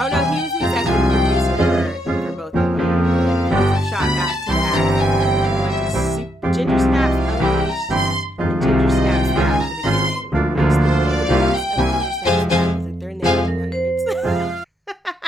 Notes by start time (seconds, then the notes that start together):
Already playing: G5
0.11 E2 C3 E3 G3 C4 E4 G#5
0.38 G5
0.60 F2 C3 F3 G#3 C4 F4 A#5
0.83 C2 C3 F3 G#3 C4 F4
0.87 F4 G#5
1.12 G5
1.36 F5
1.57 F2 C#3 F3 G#3 C#4 F4
1.62 D#5
1.84 C#5
2.06 F2 C#3 F3 G#3 C#4 F4
2.53 F2 C#3 F3 A#3 C4 C#4 F4 A#4
2.77 F2 C#3 F3 A#3 C4 F4 A#4
3.04 C#5
3.28 F5
3.50 G1 G2 D3 G3 B3 D4 G4 G5
3.75 A5
3.99 D2 D3 G3 B3 D4 G4 B5
4.28 A5
4.48 C2 C3 E3 G3 C4 E4 G4 C6
4.71 G1 G2 E3 G3 C4 E4 G4 A#5
4.99 G#5
5.23 G5
5.45 F5
5.68 E5
5.93 C2 C3 E3 G3 C4 E4 G4
6.42 F2 F3 G#3 C4 F4 G4
6.65 C2 C3 F3 G#3 C4 F4 G4
6.93 D#5
7.21 F5
7.39 C2 C3 E3 G3 C4 E4 G4
7.45 G5
7.71 A#5
7.89 G1 G2 E3 G3 C4 E4 G4
7.94 C6
8.38 F2 D#3 F3 G#3 C4 D#4 F4
8.60 C2 C3 D#3 G#3 C4 D#4 F4
8.90 D#5
9.14 G5
9.35 C#2 C#3 D#3 G#3 C#4 D#4 F4 G#5
9.62 A#5
9.84 G#1 G#2 D#3 G#3 C#4 D#4 F4 C6
10.32 D2 D3 F3 A#3 D4 F4
10.55 D2 D3 F3 A#3 D4 F4
10.84 C5
11.08 D5
11.28 C2 C3 G3 A#3 C4 F4 F5
11.55 G5
11.76 C2 C3 G3 A#3 C4 E4 G#5
12.01 G5
12.25 F2 C3 F3 G#3 C4 F4 C5 F5 G#5
12.50 F2 C3 F3 G#3 C4 F4 C5 F5 G#5
13.22 F2 C3 F3 G#3 C4 F4 C5 F5 G#5
13.48 A#4
13.72 C5
14.23 F2 C3 F3 G#3 C4 F4 F5